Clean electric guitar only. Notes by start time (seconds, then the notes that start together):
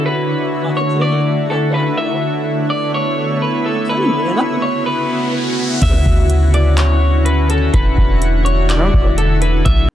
0.06 B4
0.77 C#5
1.01 D5
1.50 A4
1.74 B4
1.98 E5
2.70 D5
2.94 C#5
3.42 B4
3.66 A4
3.89 B4
4.62 C#5
4.86 B4
5.82 E5
6.54 D5
6.78 C#5
7.25 B4
7.50 A4
7.74 B4
8.45 C#5
8.70 D5
9.18 A4
9.42 B4
9.65 E5